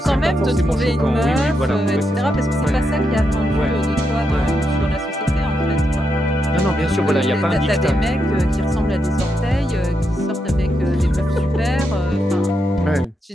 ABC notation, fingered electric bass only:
X:1
M:4/4
L:1/8
Q:"Swing 16ths" 1/4=92
K:Ephr
V:1 name="Fingered electric bass" clef=bass
D,,4- D,, G,,2 D,, | D,,4 D,,3 z | D,,4- D,, G,,2 D,, | D,,4 A,,, A,,,2 z |
D,,4- D,, G,,2 F,, |]